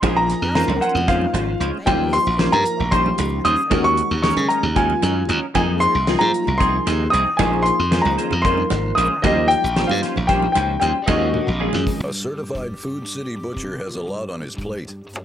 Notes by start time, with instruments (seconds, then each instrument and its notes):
Already playing: grand piano C6
0.02 slap bass A#1, tine electric piano F3 A#3 D#4 G#4, clean electric guitar G#3 C#4 F4 C5, kick, closed hi-hat, muted conga, high conga, low conga
0.17 grand piano A#5
0.30 snare, closed hi-hat
0.42 slap bass F2
0.54 tine electric piano F3 A#3 D#4 A#4, clean electric guitar G#3 C#4 F4 C5, grand piano A#5, snare, closed hi-hat
0.68 slap bass C#2, muted conga, high conga, low conga
0.81 clean electric guitar C#4 F4 C5, grand piano F#5, closed hi-hat, low conga
0.95 slap bass F2, low conga
1.07 tine electric piano F3 A#3 D#4 F4, clean electric guitar G#3 C#4 F4 C5, grand piano F5, kick, snare, closed hi-hat
1.21 high conga
1.33 slap bass G#1, clean electric guitar C#4 F4 C5, closed hi-hat, muted conga, low conga
1.60 slap bass C#2, clean electric guitar G#3 C#4 F4 C5, closed hi-hat
1.75 low conga
1.86 slap bass D#2, tine electric piano F3 A#3 D#4 G4, clean electric guitar G3 C#4 F4 C5, grand piano G5, kick, closed hi-hat, muted conga, high conga, low conga
2.13 grand piano C6, snare, closed hi-hat
2.27 slap bass A#1
2.39 tine electric piano F3 A#3 D#4 A#4, clean electric guitar G3 C#4 F4 C5, snare, closed hi-hat
2.52 slap bass G2, grand piano A#5, muted conga, high conga, low conga
2.66 closed hi-hat, low conga
2.80 slap bass A#1, low conga
2.91 tine electric piano F3 A#3 D#4 G4, clean electric guitar G3 C#4 F4 C5, grand piano C6, kick, closed hi-hat
3.06 high conga, low conga
3.18 slap bass C#2, closed hi-hat, muted conga, low conga
3.44 slap bass D#2, clean electric guitar G3 C#4 F4 C5, grand piano D#6, closed hi-hat
3.58 low conga
3.70 slap bass D#2, tine electric piano D#3 G#3 C#4 F#4, clean electric guitar F#3 C#4 D#4 A#4, kick, closed hi-hat, muted conga, high conga, low conga
3.84 grand piano C#6
3.97 closed hi-hat
4.11 slap bass D#2
4.22 tine electric piano D#3 G#3 C#4 G#4, clean electric guitar F#3 C#4 D#4 A#4, grand piano C#6, snare, closed hi-hat, low conga
4.37 slap bass C#3, muted conga, high conga, low conga
4.49 clean electric guitar C#4 D#4 A#4, grand piano A#5, closed hi-hat
4.63 slap bass D#2, low conga
4.75 tine electric piano D#3 G#3 C#4 F4, clean electric guitar F#3 C#4 D#4 A#4, grand piano G#5, kick, closed hi-hat
4.90 high conga
5.02 slap bass F#2, clean electric guitar C#4 D#4 A#4, closed hi-hat, muted conga, low conga
5.29 slap bass D#2, clean electric guitar F#3 C#4 D#4 A#4, closed hi-hat
5.43 low conga
5.54 slap bass F2, tine electric piano F3 A#3 D#4 G#4, clean electric guitar C4 D#4 G#4, grand piano G#5, kick, closed hi-hat, muted conga, high conga, low conga
5.80 grand piano C6, closed hi-hat
5.95 slap bass C2
6.07 tine electric piano F3 A#3 D#4 F4, clean electric guitar C4 D#4 G#4, snare, closed hi-hat
6.19 slap bass G#2, grand piano A#5, muted conga, high conga, low conga
6.34 closed hi-hat, low conga
6.47 slap bass C2, low conga
6.58 tine electric piano F3 A#3 D#4 G#4, clean electric guitar C4 D#4 G#4, grand piano C6, kick, closed hi-hat
6.74 low conga
6.86 slap bass D#2, clean electric guitar D#4 G#4, snare, closed hi-hat, muted conga, low conga
7.10 slap bass C2, clean electric guitar C4 D#4 G#4, grand piano D#6, closed hi-hat
7.27 low conga
7.37 slap bass A#1, tine electric piano F3 A#3 D#4 G#4, clean electric guitar G#3 C#4 F4 C5, grand piano G#5, kick, closed hi-hat, muted conga, high conga, low conga
7.62 grand piano C6, closed hi-hat, low conga
7.79 slap bass F2
7.91 tine electric piano F3 A#3 D#4 G#4, clean electric guitar G#3 C#4 F4 C5, snare, closed hi-hat
8.02 slap bass C#2, grand piano A#5, muted conga, high conga, low conga
8.18 clean electric guitar C#4 F4 C5, closed hi-hat, low conga
8.31 slap bass F2, low conga
8.42 tine electric piano F3 A#3 D#4 A#4, clean electric guitar G#3 C#4 F4 C5, grand piano C6, kick, closed hi-hat
8.57 high conga, low conga
8.70 slap bass G#1, snare, closed hi-hat, muted conga, low conga
8.95 slap bass A#1, clean electric guitar G#3 C#4 F4 C5, grand piano D#6, closed hi-hat
9.10 low conga
9.22 slap bass D#2, tine electric piano F3 A#3 D#4 G4, clean electric guitar G3 C#4 F4 C5, grand piano D#5, kick, closed hi-hat, muted conga, high conga, low conga
9.48 grand piano G5, closed hi-hat, low conga
9.64 slap bass A#1
9.76 tine electric piano F3 A#3 D#4 G4, clean electric guitar G3 C#4 F4 C5, snare, closed hi-hat
9.87 slap bass G2, grand piano F5, muted conga, high conga, low conga
10.02 clean electric guitar C#4 F4 C5, snare, closed hi-hat, low conga
10.16 slap bass A#1, low conga
10.27 tine electric piano F3 A#3 D#4 G4, clean electric guitar G3 C#4 F4 C5, grand piano G5, kick, snare, closed hi-hat
10.42 high conga, low conga
10.52 clean electric guitar C#4 F4 C5, grand piano G5, closed hi-hat, muted conga, low conga
10.56 slap bass C#2
10.80 slap bass D#2, clean electric guitar G3 C#4 F4 C5, grand piano G5, closed hi-hat
10.95 low conga
11.06 slap bass D#2, tine electric piano D#3 G#3 C#4 F#4, clean electric guitar F#3 C#4 F4 G#4, grand piano D#5, kick, closed hi-hat, muted conga, high conga, low conga
11.34 high tom, low conga
11.47 slap bass A#1, high tom, low conga
11.59 tine electric piano D#3 G#3 C#4 G#4, clean electric guitar F#3 C#4 F4 G#4, low conga
11.73 slap bass F#2, snare, muted conga, high conga, low conga
11.87 kick